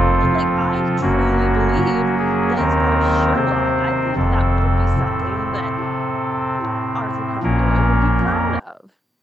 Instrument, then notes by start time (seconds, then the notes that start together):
pipe organ
Already playing: F1 F2 C4 F4 A4
0.25 F3
1.02 F#1 F#2 A#3 C#4 F#4
1.80 F#3
2.19 G#4
2.57 D#2 D#3 C4 A#4
3.36 C3 C5
4.16 F1 F2 C4 A4
4.98 A2
5.80 C3
6.62 A2
7.43 A#1 A#2 A#3 C#4 A#4
8.23 F2